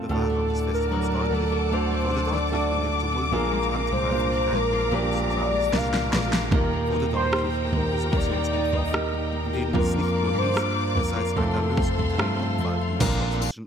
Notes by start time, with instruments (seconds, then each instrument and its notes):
Already playing: grand piano F2 C3 A3 C4 F4 A4, nylon-string guitar F2 A3 C4
0.09 tine electric piano D2, grand piano A2 A3 D4 F#4 A4, nylon-string guitar D3, string section D5 F#5 A5 D6
0.14 soft synth lead A4
0.30 nylon-string guitar A3
0.50 nylon-string guitar D4
0.74 soft synth lead A#4
0.91 grand piano F#3 D4 F#4, nylon-string guitar F#4
1.12 nylon-string guitar D4
1.31 tine electric piano D2, nylon-string guitar A3, soft synth lead A4
1.52 nylon-string guitar F#4
1.72 nylon-string guitar D3, grand piano A3 D4 F#4 C5, soft synth lead C5
1.91 nylon-string guitar A3
2.11 nylon-string guitar D4
2.32 nylon-string guitar A3, soft synth lead D5
2.52 grand piano A3 D4 F#4 A4, nylon-string guitar F#4
2.73 nylon-string guitar D4
2.92 nylon-string guitar A3
3.12 nylon-string guitar F#4
3.31 tine electric piano A#1, nylon-string guitar A#2, grand piano A#3 D4 F4 G#4, string section A#4 F5 A#5, soft synth lead A#4
3.52 nylon-string guitar G#3
3.71 nylon-string guitar D4
3.92 tine electric piano C2, nylon-string guitar G#3, soft synth lead C5
4.11 grand piano A#3 D4 F4 A#4, nylon-string guitar F4
4.32 nylon-string guitar D4
4.52 tine electric piano A#1, nylon-string guitar G#3, soft synth lead A#4
4.73 nylon-string guitar F4
4.91 tine electric piano A#1, nylon-string guitar A#2, grand piano A#3 D4 F4 G4, soft synth lead D5
5.12 nylon-string guitar G#3
5.33 nylon-string guitar D4
5.52 nylon-string guitar G#3
5.72 tine electric piano C2, grand piano A#3 D4 F4 A#4, nylon-string guitar F4, snare
5.76 soft synth lead F5
5.91 nylon-string guitar D4, snare
6.12 tine electric piano A#1, nylon-string guitar G#3, snare
6.32 nylon-string guitar F4, snare
6.51 tine electric piano D#2, grand piano A#2 A#3 D#4 G4 A#4, nylon-string guitar D#3, string section D#4 G5 A#5, soft synth lead A#4, kick, floor tom
6.73 nylon-string guitar A#3
6.92 nylon-string guitar D#4
7.12 nylon-string guitar A#3, soft synth lead C5
7.32 grand piano A#3 D#4 G4 C5, nylon-string guitar G4, cross-stick
7.53 nylon-string guitar D#4
7.67 soft synth lead C5
7.72 tine electric piano D#2, nylon-string guitar A#3, soft synth lead A#4, floor tom
7.92 nylon-string guitar G4
8.11 nylon-string guitar D#3, grand piano A#3 D#4 G4 A#4, kick, floor tom
8.16 soft synth lead D5
8.33 nylon-string guitar A#3
8.53 nylon-string guitar D#4
8.72 nylon-string guitar A#3, floor tom
8.76 soft synth lead D#5
8.93 grand piano A#3 D#4 G4 A#4, nylon-string guitar G4, cross-stick
9.13 nylon-string guitar D#4
9.32 nylon-string guitar A#3
9.53 nylon-string guitar G4
9.73 tine electric piano F2, nylon-string guitar F3, grand piano F3 A#3 D4 F4 A#4, string section D5 F5 D6, floor tom
9.78 soft synth lead A#4
9.93 nylon-string guitar A#3
10.14 nylon-string guitar D4
10.33 tine electric piano G2, nylon-string guitar A#3
10.38 soft synth lead C5
10.54 grand piano A#3 D4 F4 A#4, nylon-string guitar F4, cross-stick
10.75 nylon-string guitar D4
10.95 tine electric piano F2, nylon-string guitar A#3, soft synth lead A#4, floor tom
11.16 nylon-string guitar F4
11.36 tine electric piano F2, nylon-string guitar F2, grand piano C3 A3 C4 F4 A4, string section A4 C5 F5 C6, soft synth lead A4, floor tom
11.56 nylon-string guitar A3
11.77 nylon-string guitar C4, kick
11.98 nylon-string guitar A3, floor tom
12.18 tine electric piano G2, grand piano A3 C4 F4 A4, nylon-string guitar F4, cross-stick
12.40 nylon-string guitar C4
12.59 tine electric piano F2, nylon-string guitar A3
12.81 nylon-string guitar F4
12.99 tine electric piano A#1, grand piano A#2 F3 C4 D4 F4 A#4, nylon-string guitar A#2 F4, string section A#4 D5 F5 C6, kick, floor tom, crash, tambourine
13.42 nylon-string guitar A#3, tambourine